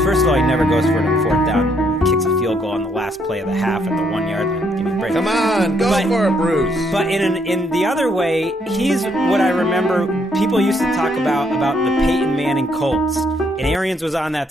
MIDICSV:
0, 0, Header, 1, 4, 480
1, 0, Start_track
1, 0, Key_signature, 1, "minor"
1, 0, Tempo, 473934
1, 2522, Time_signature, 11, 3, 24, 8
1, 13928, End_track
2, 0, Start_track
2, 0, Title_t, "Felt piano"
2, 0, Program_c, 0, 0
2, 132, Note_on_c, 0, 66, 68
2, 283, Note_off_c, 0, 66, 0
2, 364, Note_on_c, 0, 63, 63
2, 517, Note_off_c, 0, 63, 0
2, 604, Note_on_c, 0, 63, 69
2, 757, Note_off_c, 0, 63, 0
2, 844, Note_on_c, 0, 64, 70
2, 997, Note_off_c, 0, 64, 0
2, 1081, Note_on_c, 0, 66, 70
2, 1235, Note_off_c, 0, 66, 0
2, 1319, Note_on_c, 0, 63, 76
2, 1473, Note_off_c, 0, 63, 0
2, 1561, Note_on_c, 0, 59, 70
2, 1714, Note_off_c, 0, 59, 0
2, 1798, Note_on_c, 0, 63, 62
2, 1953, Note_off_c, 0, 63, 0
2, 2036, Note_on_c, 0, 66, 71
2, 2191, Note_off_c, 0, 66, 0
2, 2280, Note_on_c, 0, 66, 67
2, 2434, Note_off_c, 0, 66, 0
2, 2519, Note_on_c, 0, 64, 52
2, 2673, Note_off_c, 0, 64, 0
2, 2755, Note_on_c, 0, 64, 48
2, 2911, Note_off_c, 0, 64, 0
2, 2993, Note_on_c, 0, 67, 47
2, 3149, Note_off_c, 0, 67, 0
2, 3238, Note_on_c, 0, 69, 48
2, 3393, Note_off_c, 0, 69, 0
2, 3475, Note_on_c, 0, 69, 45
2, 3631, Note_off_c, 0, 69, 0
2, 3715, Note_on_c, 0, 67, 48
2, 3871, Note_off_c, 0, 67, 0
2, 3953, Note_on_c, 0, 63, 51
2, 4110, Note_off_c, 0, 63, 0
2, 4194, Note_on_c, 0, 64, 49
2, 4350, Note_off_c, 0, 64, 0
2, 4438, Note_on_c, 0, 66, 52
2, 4593, Note_off_c, 0, 66, 0
2, 4679, Note_on_c, 0, 67, 53
2, 4834, Note_off_c, 0, 67, 0
2, 4917, Note_on_c, 0, 67, 47
2, 5073, Note_off_c, 0, 67, 0
2, 5158, Note_on_c, 0, 64, 60
2, 5313, Note_off_c, 0, 64, 0
2, 5395, Note_on_c, 0, 63, 54
2, 5551, Note_off_c, 0, 63, 0
2, 5631, Note_on_c, 0, 64, 50
2, 5789, Note_off_c, 0, 64, 0
2, 5873, Note_on_c, 0, 67, 55
2, 6031, Note_off_c, 0, 67, 0
2, 6118, Note_on_c, 0, 64, 50
2, 6274, Note_off_c, 0, 64, 0
2, 6357, Note_on_c, 0, 63, 54
2, 6514, Note_off_c, 0, 63, 0
2, 6604, Note_on_c, 0, 66, 56
2, 6759, Note_off_c, 0, 66, 0
2, 6844, Note_on_c, 0, 64, 53
2, 6999, Note_off_c, 0, 64, 0
2, 7082, Note_on_c, 0, 67, 54
2, 7238, Note_off_c, 0, 67, 0
2, 7318, Note_on_c, 0, 64, 64
2, 7475, Note_off_c, 0, 64, 0
2, 7570, Note_on_c, 0, 64, 49
2, 7723, Note_off_c, 0, 64, 0
2, 7810, Note_on_c, 0, 63, 59
2, 7964, Note_off_c, 0, 63, 0
2, 8049, Note_on_c, 0, 63, 53
2, 8203, Note_off_c, 0, 63, 0
2, 8292, Note_on_c, 0, 67, 53
2, 8445, Note_off_c, 0, 67, 0
2, 8533, Note_on_c, 0, 69, 52
2, 8686, Note_off_c, 0, 69, 0
2, 8776, Note_on_c, 0, 69, 54
2, 8928, Note_off_c, 0, 69, 0
2, 9010, Note_on_c, 0, 67, 53
2, 9164, Note_off_c, 0, 67, 0
2, 9257, Note_on_c, 0, 63, 60
2, 9408, Note_off_c, 0, 63, 0
2, 9495, Note_on_c, 0, 64, 54
2, 9647, Note_off_c, 0, 64, 0
2, 9737, Note_on_c, 0, 66, 51
2, 9889, Note_off_c, 0, 66, 0
2, 9973, Note_on_c, 0, 67, 58
2, 10126, Note_off_c, 0, 67, 0
2, 10213, Note_on_c, 0, 67, 49
2, 10366, Note_off_c, 0, 67, 0
2, 10449, Note_on_c, 0, 63, 57
2, 10603, Note_off_c, 0, 63, 0
2, 10688, Note_on_c, 0, 60, 50
2, 10843, Note_off_c, 0, 60, 0
2, 10931, Note_on_c, 0, 63, 53
2, 11085, Note_off_c, 0, 63, 0
2, 11169, Note_on_c, 0, 67, 55
2, 11323, Note_off_c, 0, 67, 0
2, 11412, Note_on_c, 0, 64, 57
2, 11565, Note_off_c, 0, 64, 0
2, 11647, Note_on_c, 0, 63, 51
2, 11802, Note_off_c, 0, 63, 0
2, 11883, Note_on_c, 0, 66, 57
2, 12039, Note_off_c, 0, 66, 0
2, 12120, Note_on_c, 0, 64, 59
2, 12277, Note_off_c, 0, 64, 0
2, 12361, Note_on_c, 0, 67, 47
2, 12518, Note_off_c, 0, 67, 0
2, 12606, Note_on_c, 0, 63, 59
2, 12761, Note_off_c, 0, 63, 0
2, 12845, Note_on_c, 0, 63, 51
2, 13000, Note_off_c, 0, 63, 0
2, 13081, Note_on_c, 0, 63, 64
2, 13237, Note_off_c, 0, 63, 0
2, 13325, Note_on_c, 0, 63, 56
2, 13480, Note_off_c, 0, 63, 0
2, 13568, Note_on_c, 0, 67, 58
2, 13722, Note_off_c, 0, 67, 0
2, 13807, Note_on_c, 0, 69, 54
2, 13928, Note_off_c, 0, 69, 0
2, 13928, End_track
3, 0, Start_track
3, 0, Title_t, "Cello"
3, 0, Program_c, 1, 42
3, 0, Note_on_c, 1, 51, 69
3, 2004, Note_off_c, 1, 51, 0
3, 3470, Note_on_c, 1, 55, 57
3, 3811, Note_off_c, 1, 55, 0
3, 3833, Note_on_c, 1, 54, 56
3, 3959, Note_on_c, 1, 52, 57
3, 3975, Note_off_c, 1, 54, 0
3, 4679, Note_on_c, 1, 55, 62
3, 4694, Note_off_c, 1, 52, 0
3, 5047, Note_on_c, 1, 57, 58
3, 5062, Note_off_c, 1, 55, 0
3, 5163, Note_off_c, 1, 57, 0
3, 5169, Note_on_c, 1, 59, 64
3, 5513, Note_on_c, 1, 57, 68
3, 5528, Note_off_c, 1, 59, 0
3, 5647, Note_on_c, 1, 55, 62
3, 5663, Note_off_c, 1, 57, 0
3, 5993, Note_on_c, 1, 54, 58
3, 6008, Note_off_c, 1, 55, 0
3, 6112, Note_on_c, 1, 55, 67
3, 6127, Note_off_c, 1, 54, 0
3, 6459, Note_off_c, 1, 55, 0
3, 6465, Note_on_c, 1, 54, 52
3, 6580, Note_off_c, 1, 54, 0
3, 6586, Note_on_c, 1, 52, 55
3, 7277, Note_off_c, 1, 52, 0
3, 8708, Note_on_c, 1, 57, 48
3, 8777, Note_on_c, 1, 55, 67
3, 8792, Note_off_c, 1, 57, 0
3, 9134, Note_off_c, 1, 55, 0
3, 9138, Note_on_c, 1, 57, 61
3, 9191, Note_off_c, 1, 57, 0
3, 9235, Note_on_c, 1, 60, 74
3, 9601, Note_on_c, 1, 59, 59
3, 9616, Note_off_c, 1, 60, 0
3, 9706, Note_on_c, 1, 57, 66
3, 9721, Note_off_c, 1, 59, 0
3, 10078, Note_on_c, 1, 55, 56
3, 10093, Note_off_c, 1, 57, 0
3, 10205, Note_off_c, 1, 55, 0
3, 10213, Note_on_c, 1, 54, 55
3, 10436, Note_off_c, 1, 54, 0
3, 10444, Note_on_c, 1, 55, 58
3, 10801, Note_on_c, 1, 57, 66
3, 10816, Note_off_c, 1, 55, 0
3, 10921, Note_off_c, 1, 57, 0
3, 10927, Note_on_c, 1, 59, 70
3, 11298, Note_on_c, 1, 60, 64
3, 11313, Note_off_c, 1, 59, 0
3, 11415, Note_on_c, 1, 57, 64
3, 11430, Note_off_c, 1, 60, 0
3, 11779, Note_on_c, 1, 59, 59
3, 11794, Note_off_c, 1, 57, 0
3, 11886, Note_off_c, 1, 59, 0
3, 11892, Note_on_c, 1, 60, 65
3, 12571, Note_off_c, 1, 60, 0
3, 13928, End_track
4, 0, Start_track
4, 0, Title_t, "Upright bass"
4, 0, Program_c, 2, 32
4, 0, Note_on_c, 2, 35, 80
4, 442, Note_off_c, 2, 35, 0
4, 606, Note_on_c, 2, 42, 72
4, 1161, Note_off_c, 2, 42, 0
4, 1315, Note_on_c, 2, 35, 82
4, 1874, Note_off_c, 2, 35, 0
4, 2034, Note_on_c, 2, 42, 69
4, 2408, Note_off_c, 2, 42, 0
4, 13084, Note_on_c, 2, 39, 73
4, 13642, Note_off_c, 2, 39, 0
4, 13798, Note_on_c, 2, 34, 68
4, 13928, Note_off_c, 2, 34, 0
4, 13928, End_track
0, 0, End_of_file